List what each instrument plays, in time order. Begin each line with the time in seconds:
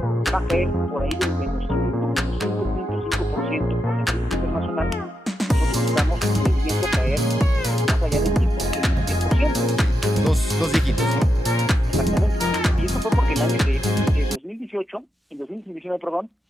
Already playing: grand piano F3 G#3 A#3 C#4 G#4, string machine G#4 C6, trumpet section C#5
0.03 analog synth bass A#2
0.26 analog synth bass A#1, clap
0.49 analog synth bass F1, grand piano F3 G#3 C4 D#4 G#4, string machine F5 D#6, finger snap, clap
0.74 analog synth bass F2
0.98 analog synth bass F1
1.11 analog synth bass F2, finger snap
1.22 analog synth bass F2, clap
1.45 analog synth bass F1
1.69 analog synth bass A#1, grand piano F3 A#3 C4 C#4 G#4, trumpet section A#4, string machine C6
1.93 analog synth bass A#2
2.17 analog synth bass A#1, clap
2.40 analog synth bass G#2, grand piano F#3 G#3 C4 D#4 G#4, string machine G#4 F#5 C6, finger snap, clap
2.64 analog synth bass G#1
2.88 analog synth bass G#2
3.02 analog synth bass G#1
3.12 analog synth bass G#1, clap
3.35 analog synth bass A#2, grand piano F3 A#3 C4 C#4 G#4, trumpet section A#4
3.60 analog synth bass A#1
3.84 analog synth bass A#2, trumpet section A#4
4.07 analog synth bass A#1, clap
4.30 analog synth bass F1, grand piano F3 G#3 C4 D#4 G#4, string machine F5 D#6, finger snap, clap
4.55 analog synth bass F2
4.79 analog synth bass F1, trumpet section A#4
4.92 analog synth bass F2, finger snap
5.26 snare
5.40 snare
5.49 analog synth bass A#1, grand piano F3 A#3 C4 C#4 G#4, string machine G#4 C6, trumpet section A#4, kick, closed hi-hat, crash, tambourine
5.64 tambourine
5.73 analog synth bass A#2, open hi-hat, tambourine
5.87 closed hi-hat, tambourine
5.98 analog synth bass A#1, kick, clap, closed hi-hat, tambourine
6.12 tambourine
6.21 analog synth bass G#2, grand piano F#3 G#3 C4 D#4 G#4, string machine F#5 C6, finger snap, clap, open hi-hat, tambourine
6.35 closed hi-hat, tambourine, high conga
6.45 analog synth bass G#1, kick, closed hi-hat, tambourine
6.59 tambourine
6.69 analog synth bass G#2, open hi-hat, tambourine
6.83 analog synth bass G#1, trumpet section G#4, closed hi-hat, tambourine
6.93 analog synth bass G#1, kick, clap, closed hi-hat
7.07 tambourine, high conga, low conga
7.16 analog synth bass A#2, grand piano F3 G#3 A#3 C#4 G#4, open hi-hat, tambourine
7.30 closed hi-hat, tambourine
7.41 analog synth bass A#1, trumpet section C#5, kick, closed hi-hat, tambourine
7.55 tambourine
7.64 analog synth bass A#2, open hi-hat, tambourine
7.78 closed hi-hat, tambourine
7.88 analog synth bass A#1, kick, clap, closed hi-hat, tambourine
8.02 tambourine
8.12 analog synth bass F1, grand piano F3 G#3 C4 D#4 G#4, string machine F4 D#5 G#5, open hi-hat, tambourine, low conga
8.26 closed hi-hat, tambourine, high conga
8.36 analog synth bass F2, kick, closed hi-hat, tambourine
8.50 tambourine
8.60 analog synth bass F1, open hi-hat, tambourine
8.73 analog synth bass F2, finger snap, closed hi-hat, tambourine
8.84 analog synth bass F2, kick, clap, closed hi-hat
8.97 tambourine, high conga, low conga
9.07 analog synth bass F1, open hi-hat, tambourine
9.21 closed hi-hat, tambourine
9.30 analog synth bass A#1, grand piano F3 A#3 C4 C#4 G#4, trumpet section A#4, string machine C5, kick, closed hi-hat, tambourine
9.45 tambourine
9.55 analog synth bass A#2, open hi-hat, tambourine
9.68 closed hi-hat, tambourine
9.78 analog synth bass A#1, kick, clap, closed hi-hat, tambourine
9.92 tambourine
10.02 analog synth bass G#2, grand piano F#3 G#3 C4 D#4 G#4, string machine F#4, finger snap, clap, open hi-hat, tambourine
10.16 closed hi-hat, tambourine, high conga
10.26 analog synth bass G#1, kick, closed hi-hat, tambourine
10.40 tambourine
10.50 analog synth bass G#2, open hi-hat, tambourine
10.64 analog synth bass G#1, closed hi-hat, tambourine
10.74 analog synth bass G#1, kick, clap, closed hi-hat
10.88 tambourine, high conga, low conga
10.97 analog synth bass A#2, grand piano F3 A#3 C4 C#4 G#4, trumpet section A#4, string machine G#5, open hi-hat, tambourine
11.11 closed hi-hat, tambourine
11.22 analog synth bass A#1, kick, closed hi-hat, tambourine
11.35 tambourine
11.45 analog synth bass A#2, trumpet section A#4, open hi-hat, tambourine
11.59 closed hi-hat, tambourine
11.69 analog synth bass A#1, kick, clap, closed hi-hat
11.83 tambourine
11.92 analog synth bass F1, grand piano F3 G#3 C4 D#4 G#4, string machine F4 D#5, open hi-hat, tambourine, low conga
12.07 closed hi-hat, tambourine, high conga
12.17 analog synth bass F2, kick, closed hi-hat, tambourine
12.30 tambourine
12.40 analog synth bass F1, trumpet section A#4, open hi-hat, tambourine
12.54 analog synth bass F2, finger snap, clap, closed hi-hat, tambourine
12.64 analog synth bass F2, kick, clap, closed hi-hat, tambourine
12.78 tambourine, high conga, low conga
12.88 analog synth bass F1, open hi-hat, tambourine
13.02 closed hi-hat, tambourine
13.12 analog synth bass A#1, grand piano F3 A#3 C4 C#4 G#4, trumpet section A#4, string machine C5, kick, closed hi-hat, tambourine
13.25 tambourine
13.36 analog synth bass A#2, open hi-hat, tambourine
13.49 closed hi-hat, tambourine
13.59 analog synth bass A#1, kick, clap, closed hi-hat, tambourine
13.73 tambourine
13.83 analog synth bass G#2, grand piano F#3 G#3 C4 D#4 G#4, string machine F#4, open hi-hat, tambourine
13.97 closed hi-hat, tambourine, high conga
14.07 analog synth bass G#1, kick, closed hi-hat, tambourine
14.21 tambourine
14.31 analog synth bass G#2, open hi-hat, tambourine